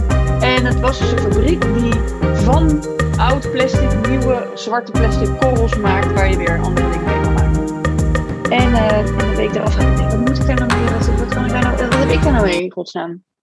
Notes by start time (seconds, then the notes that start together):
Already playing: G3 G4 B4 D5 F5
0.09 C2 C3 C4 G4 D#5, kick, low conga, shaker
0.27 high conga, shaker
0.40 G4, shaker
0.57 C2, cross-stick, shaker
0.71 kick, shaker
0.88 cross-stick, shaker
1.00 F1 F3 C4 G4 G#4 A#4, high conga, low conga
1.18 G#4, cross-stick, high conga, shaker
1.31 G4, kick, low conga, shaker
1.48 high conga, shaker
1.60 G#1 F3 C4 G4 A#4, cross-stick, shaker
1.79 shaker
1.92 kick, cross-stick, shaker
2.08 shaker
2.21 D#2 D#3 D#4 G4 A#4 C5, high conga
2.39 kick, shaker
2.53 kick, low conga, shaker
2.69 high conga, shaker
2.82 A#4, shaker
2.99 D#2, cross-stick, shaker
3.14 kick, shaker
3.30 cross-stick, shaker
3.43 A#4, high conga, low conga, shaker
3.60 C5, cross-stick, high conga, shaker
3.73 G1 G3 G4 B4 D5, kick, low conga, shaker
3.90 high conga, shaker
4.03 A#1 G3 G4 B4 D5, cross-stick, shaker
4.21 A#4, shaker
4.35 B4
4.94 C2 C3 D#3 C4 D#4 G4 D#5, kick, low conga, shaker
5.12 high conga, shaker
5.25 shaker
5.42 C2, cross-stick, shaker
5.56 kick, shaker
5.73 cross-stick, shaker
5.85 F1 F3 G#3 C4 F4 G4 G#4, high conga, low conga
6.03 cross-stick, high conga, shaker
6.16 kick, low conga, shaker
6.33 high conga, shaker
6.47 G#1, cross-stick, shaker
6.64 shaker
6.76 F3 C4 G4 G#4, kick, cross-stick, shaker
6.93 shaker
7.06 D#2 D#3 A#3 D#4 G4 A#4, high conga
7.24 kick, shaker
7.38 kick, low conga, shaker
7.54 high conga, shaker
7.68 shaker
7.85 D#2, cross-stick, shaker
7.99 kick, shaker
8.15 cross-stick, shaker
8.29 high conga, low conga
8.45 cross-stick, high conga, shaker
8.57 G1 G3 D4 G4 G#4 B4 D5, kick, low conga, shaker
8.66 B4
8.75 high conga, shaker
8.89 A#1, cross-stick, shaker
9.07 shaker
9.18 G3 G4 B4 D5, kick, cross-stick, shaker
9.35 shaker
9.50 high conga
9.66 kick, shaker
9.79 C2 C3 C4 D#4 G4 D#5, kick, low conga, shaker
9.97 high conga, shaker
10.10 shaker
10.27 C2, cross-stick, shaker
10.41 kick, shaker
10.57 cross-stick, shaker
10.70 F1 F3 G#3 C4 F4 G4 G#4, clap, high conga, low conga
10.88 cross-stick, high conga, shaker
11.01 kick, low conga, shaker
11.18 high conga, shaker
11.31 G#1 D#5 G5, cross-stick, shaker
11.48 D5 F5, shaker
11.62 A#4 D5, kick, cross-stick, shaker
11.78 G#4 C5, shaker
11.91 D#2 D#3 A#3 D#4 G4 A#4, clap, high conga
12.09 kick, shaker
12.23 kick, low conga, shaker
12.39 high conga, shaker
12.53 open hi-hat, shaker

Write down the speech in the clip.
En het was dus een fabriek die van oud plastic nieuwe zwarte plastic korrels maakt. Waar je weer andere dingen mee kan maken. En eh, in de week daaraf had ik denk, wat moet ik daar nou mee? Wat, wat, kan ik daar nou, wat heb ik daar nou mee, in godsnaam?